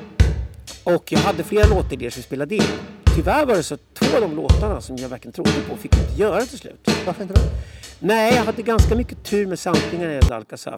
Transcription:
0, 0, Header, 1, 2, 480
1, 0, Start_track
1, 0, Tempo, 477707
1, 195, Time_signature, 3, 2, 24, 8
1, 10335, End_track
2, 0, Start_track
2, 0, Title_t, "Drums"
2, 197, Note_on_c, 9, 42, 55
2, 198, Note_on_c, 9, 36, 110
2, 297, Note_off_c, 9, 42, 0
2, 299, Note_off_c, 9, 36, 0
2, 677, Note_on_c, 9, 42, 58
2, 778, Note_off_c, 9, 42, 0
2, 1159, Note_on_c, 9, 38, 86
2, 1159, Note_on_c, 9, 42, 62
2, 1260, Note_off_c, 9, 38, 0
2, 1260, Note_off_c, 9, 42, 0
2, 1641, Note_on_c, 9, 36, 112
2, 1641, Note_on_c, 9, 42, 72
2, 1741, Note_off_c, 9, 36, 0
2, 1741, Note_off_c, 9, 42, 0
2, 2125, Note_on_c, 9, 42, 63
2, 2225, Note_off_c, 9, 42, 0
2, 2605, Note_on_c, 9, 38, 82
2, 2605, Note_on_c, 9, 42, 58
2, 2706, Note_off_c, 9, 38, 0
2, 2706, Note_off_c, 9, 42, 0
2, 3082, Note_on_c, 9, 36, 110
2, 3084, Note_on_c, 9, 42, 57
2, 3182, Note_off_c, 9, 36, 0
2, 3184, Note_off_c, 9, 42, 0
2, 3559, Note_on_c, 9, 42, 54
2, 3659, Note_off_c, 9, 42, 0
2, 4035, Note_on_c, 9, 38, 80
2, 4035, Note_on_c, 9, 42, 59
2, 4135, Note_off_c, 9, 38, 0
2, 4135, Note_off_c, 9, 42, 0
2, 4514, Note_on_c, 9, 42, 60
2, 4517, Note_on_c, 9, 36, 117
2, 4614, Note_off_c, 9, 42, 0
2, 4617, Note_off_c, 9, 36, 0
2, 4999, Note_on_c, 9, 42, 59
2, 5100, Note_off_c, 9, 42, 0
2, 5479, Note_on_c, 9, 38, 92
2, 5479, Note_on_c, 9, 42, 59
2, 5580, Note_off_c, 9, 38, 0
2, 5580, Note_off_c, 9, 42, 0
2, 5953, Note_on_c, 9, 36, 112
2, 5953, Note_on_c, 9, 42, 70
2, 6053, Note_off_c, 9, 42, 0
2, 6054, Note_off_c, 9, 36, 0
2, 6431, Note_on_c, 9, 42, 68
2, 6531, Note_off_c, 9, 42, 0
2, 6908, Note_on_c, 9, 38, 85
2, 6908, Note_on_c, 9, 42, 67
2, 7009, Note_off_c, 9, 38, 0
2, 7009, Note_off_c, 9, 42, 0
2, 7391, Note_on_c, 9, 42, 58
2, 7392, Note_on_c, 9, 36, 115
2, 7492, Note_off_c, 9, 36, 0
2, 7492, Note_off_c, 9, 42, 0
2, 7870, Note_on_c, 9, 42, 56
2, 7970, Note_off_c, 9, 42, 0
2, 8346, Note_on_c, 9, 38, 78
2, 8346, Note_on_c, 9, 42, 59
2, 8446, Note_off_c, 9, 38, 0
2, 8446, Note_off_c, 9, 42, 0
2, 8830, Note_on_c, 9, 42, 62
2, 8832, Note_on_c, 9, 36, 110
2, 8931, Note_off_c, 9, 42, 0
2, 8932, Note_off_c, 9, 36, 0
2, 9314, Note_on_c, 9, 42, 61
2, 9415, Note_off_c, 9, 42, 0
2, 9784, Note_on_c, 9, 38, 83
2, 9784, Note_on_c, 9, 42, 61
2, 9885, Note_off_c, 9, 38, 0
2, 9885, Note_off_c, 9, 42, 0
2, 10263, Note_on_c, 9, 42, 62
2, 10268, Note_on_c, 9, 36, 111
2, 10335, Note_off_c, 9, 36, 0
2, 10335, Note_off_c, 9, 42, 0
2, 10335, End_track
0, 0, End_of_file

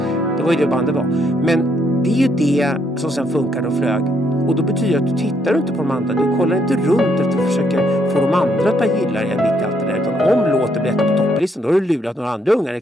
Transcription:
0, 0, Header, 1, 3, 480
1, 0, Start_track
1, 0, Key_signature, 4, "major"
1, 0, Tempo, 808625
1, 375, Time_signature, 3, 2, 24, 8
1, 1333, Tempo, 790514
1, 5173, Tempo, 806452
1, 6855, End_track
2, 0, Start_track
2, 0, Title_t, "Felt piano"
2, 0, Program_c, 0, 0
2, 3717, Note_on_c, 0, 68, 78
2, 4212, Note_on_c, 0, 73, 94
2, 4219, Note_off_c, 0, 68, 0
2, 4449, Note_on_c, 0, 71, 79
2, 4459, Note_off_c, 0, 73, 0
2, 4690, Note_on_c, 0, 73, 88
2, 4699, Note_off_c, 0, 71, 0
2, 4914, Note_off_c, 0, 73, 0
2, 4923, Note_on_c, 0, 73, 86
2, 5177, Note_off_c, 0, 73, 0
2, 5181, Note_on_c, 0, 71, 76
2, 5635, Note_off_c, 0, 71, 0
2, 5657, Note_on_c, 0, 76, 86
2, 6141, Note_on_c, 0, 75, 92
2, 6154, Note_off_c, 0, 76, 0
2, 6612, Note_on_c, 0, 73, 85
2, 6631, Note_off_c, 0, 75, 0
2, 6855, Note_off_c, 0, 73, 0
2, 6855, End_track
3, 0, Start_track
3, 0, Title_t, "Ambient pad"
3, 0, Program_c, 1, 92
3, 0, Note_on_c, 1, 44, 76
3, 0, Note_on_c, 1, 49, 79
3, 0, Note_on_c, 1, 54, 82
3, 0, Note_on_c, 1, 59, 87
3, 0, Note_on_c, 1, 64, 92
3, 0, Note_on_c, 1, 80, 78
3, 374, Note_off_c, 1, 80, 0
3, 375, Note_off_c, 1, 44, 0
3, 1873, Note_on_c, 1, 68, 74
3, 6129, Note_on_c, 1, 51, 72
3, 6133, Note_off_c, 1, 49, 0
3, 6135, Note_off_c, 1, 64, 0
3, 6139, Note_off_c, 1, 54, 0
3, 6219, Note_on_c, 1, 56, 78
3, 6353, Note_on_c, 1, 66, 73
3, 6638, Note_on_c, 1, 61, 69
3, 6707, Note_off_c, 1, 68, 0
3, 6773, Note_on_c, 1, 71, 82
3, 6855, Note_off_c, 1, 51, 0
3, 6855, Note_off_c, 1, 56, 0
3, 6855, Note_off_c, 1, 59, 0
3, 6855, Note_off_c, 1, 61, 0
3, 6855, Note_off_c, 1, 66, 0
3, 6855, Note_off_c, 1, 71, 0
3, 6855, End_track
0, 0, End_of_file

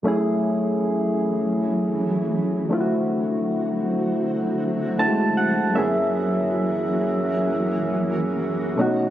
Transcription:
0, 0, Header, 1, 3, 480
1, 0, Start_track
1, 0, Tempo, 759494
1, 29, Time_signature, 4, 2, 24, 8
1, 5752, End_track
2, 0, Start_track
2, 0, Title_t, "Synth keys"
2, 0, Program_c, 0, 88
2, 19, Note_on_c, 0, 42, 68
2, 27, Note_on_c, 0, 57, 62
2, 35, Note_on_c, 0, 61, 60
2, 43, Note_on_c, 0, 64, 60
2, 51, Note_on_c, 0, 68, 76
2, 129, Control_c, 0, 64, 127
2, 1679, Note_off_c, 0, 42, 0
2, 1683, Note_off_c, 0, 57, 0
2, 1687, Note_off_c, 0, 61, 0
2, 1690, Note_off_c, 0, 64, 0
2, 1695, Note_off_c, 0, 68, 0
2, 1701, Note_on_c, 0, 50, 68
2, 1708, Note_on_c, 0, 57, 63
2, 1716, Note_on_c, 0, 60, 62
2, 1718, Control_c, 0, 64, 0
2, 1724, Note_on_c, 0, 64, 63
2, 1732, Note_on_c, 0, 65, 59
2, 1761, Note_off_c, 0, 65, 0
2, 1773, Note_on_c, 0, 66, 72
2, 1815, Control_c, 0, 64, 127
2, 3119, Note_off_c, 0, 50, 0
2, 3123, Note_off_c, 0, 57, 0
2, 3127, Note_off_c, 0, 60, 0
2, 3131, Note_off_c, 0, 64, 0
2, 3148, Note_on_c, 0, 50, 53
2, 3151, Note_on_c, 0, 57, 47
2, 3155, Note_on_c, 0, 60, 51
2, 3156, Note_off_c, 0, 66, 0
2, 3156, Note_on_c, 0, 81, 69
2, 3159, Note_on_c, 0, 64, 47
2, 3164, Note_on_c, 0, 66, 46
2, 3197, Note_off_c, 0, 66, 0
2, 3204, Note_on_c, 0, 56, 61
2, 3376, Note_off_c, 0, 81, 0
2, 3396, Note_on_c, 0, 78, 66
2, 3616, Note_off_c, 0, 78, 0
2, 3622, Note_on_c, 0, 42, 72
2, 3629, Note_off_c, 0, 50, 0
2, 3629, Note_on_c, 0, 58, 60
2, 3630, Note_off_c, 0, 57, 0
2, 3632, Note_off_c, 0, 60, 0
2, 3634, Note_off_c, 0, 64, 0
2, 3637, Note_on_c, 0, 61, 63
2, 3637, Note_on_c, 0, 76, 67
2, 3638, Control_c, 0, 64, 0
2, 3645, Note_on_c, 0, 64, 60
2, 3652, Note_on_c, 0, 68, 72
2, 3656, Note_off_c, 0, 56, 0
2, 3746, Control_c, 0, 64, 127
2, 3856, Note_off_c, 0, 76, 0
2, 5520, Note_off_c, 0, 42, 0
2, 5524, Note_off_c, 0, 58, 0
2, 5527, Note_off_c, 0, 61, 0
2, 5532, Note_off_c, 0, 64, 0
2, 5535, Note_off_c, 0, 68, 0
2, 5539, Note_on_c, 0, 47, 69
2, 5547, Note_on_c, 0, 57, 62
2, 5554, Note_on_c, 0, 61, 65
2, 5556, Control_c, 0, 64, 0
2, 5562, Note_on_c, 0, 63, 65
2, 5570, Note_on_c, 0, 66, 73
2, 5679, Control_c, 0, 64, 127
2, 5752, Note_off_c, 0, 47, 0
2, 5752, Note_off_c, 0, 57, 0
2, 5752, Note_off_c, 0, 61, 0
2, 5752, Note_off_c, 0, 63, 0
2, 5752, Note_off_c, 0, 66, 0
2, 5752, End_track
3, 0, Start_track
3, 0, Title_t, "Ambient pad"
3, 0, Program_c, 1, 92
3, 27, Note_on_c, 1, 57, 70
3, 28, Note_on_c, 1, 52, 72
3, 28, Note_on_c, 1, 54, 70
3, 28, Note_on_c, 1, 66, 79
3, 29, Note_on_c, 1, 61, 69
3, 1691, Note_off_c, 1, 52, 0
3, 1691, Note_off_c, 1, 57, 0
3, 1692, Note_off_c, 1, 54, 0
3, 1692, Note_off_c, 1, 61, 0
3, 1710, Note_on_c, 1, 54, 69
3, 1711, Note_on_c, 1, 60, 70
3, 1712, Note_on_c, 1, 50, 75
3, 3611, Note_off_c, 1, 50, 0
3, 3611, Note_off_c, 1, 60, 0
3, 3631, Note_on_c, 1, 52, 72
3, 3631, Note_on_c, 1, 58, 67
3, 3631, Note_on_c, 1, 61, 73
3, 5524, Note_off_c, 1, 54, 0
3, 5531, Note_off_c, 1, 52, 0
3, 5531, Note_off_c, 1, 58, 0
3, 5531, Note_off_c, 1, 61, 0
3, 5551, Note_on_c, 1, 57, 70
3, 5551, Note_on_c, 1, 59, 70
3, 5552, Note_on_c, 1, 51, 73
3, 5552, Note_on_c, 1, 54, 69
3, 5752, Note_off_c, 1, 51, 0
3, 5752, Note_off_c, 1, 54, 0
3, 5752, Note_off_c, 1, 57, 0
3, 5752, Note_off_c, 1, 59, 0
3, 5752, Note_off_c, 1, 66, 0
3, 5752, End_track
0, 0, End_of_file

